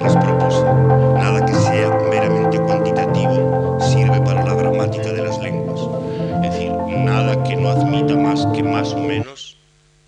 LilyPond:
<<
  \new Staff \with { instrumentName = "Felt piano" } { \time 3/4 \key f \lydian \tempo 4 = 120 c''16 <c'' g''>16 a'16 <c'' g''>16 c''16 <c'' g''>16 a'16 <c'' g''>16 c''16 <c'' g''>16 a'16 <c'' g''>16 | c''16 <c'' g''>16 a'16 <c'' g''>16 c''16 <c'' g''>16 a'16 <c'' g''>16 c''16 <c'' g''>16 a'16 <c'' g''>16 | c''16 <c'' g''>16 a'16 <c'' g''>16 c''16 <c'' g''>16 a'16 <c'' g''>16 c''16 <c'' g''>16 a'16 <c'' g''>16 | \key a \phrygian e''16 <c'' e''>16 a'16 <c'' e''>16 a''16 <c'' e''>16 a'16 <c'' e''>16 c''16 <c'' e''>16 a'16 <c'' e''>16 |
f''16 <c'' f''>16 a'16 <c'' f''>16 a''16 <c'' f''>16 a'16 <c'' f''>16 c''16 <c'' f''>16 a'16 <c'' f''>16 | f''16 <d'' f''>16 a'16 <d'' f''>16 a''16 <d'' f''>16 a'16 <d'' f''>16 d''16 <d'' f''>16 a'16 <d'' f''>16 | }
  \new Staff \with { instrumentName = "Felt piano" } { \time 3/4 \key f \lydian \tuplet 3/2 { <f,, f,>8 c'4 a8 c8 a8~ a8 a8 c'8 } | \tuplet 3/2 { <a,, a,>8 c'4 a8 e8 a8~ a8 a8 c'8 } | \tuplet 3/2 { <f,, f,>8 c'4 a8 c8 a8~ a8 a8 c'8 } | \key a \phrygian \tuplet 3/2 { a,8 a8 c'8 a8 e8 c'8 bes8 c'8 e8 } |
\tuplet 3/2 { f,8 a8 c'8 a8 c8 c'8 bes8 c'8 c8 } | \tuplet 3/2 { d,8 a8 d'8 a8 a,8 d'8 c'8 d'8 a,8 } | }
>>